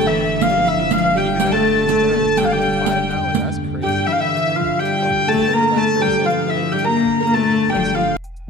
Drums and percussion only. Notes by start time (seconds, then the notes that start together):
0.41 riq
0.67 riq
0.91 riq
1.40 riq
1.89 riq
2.13 riq
2.37 riq
2.62 riq
2.86 riq
3.10 riq
3.35 riq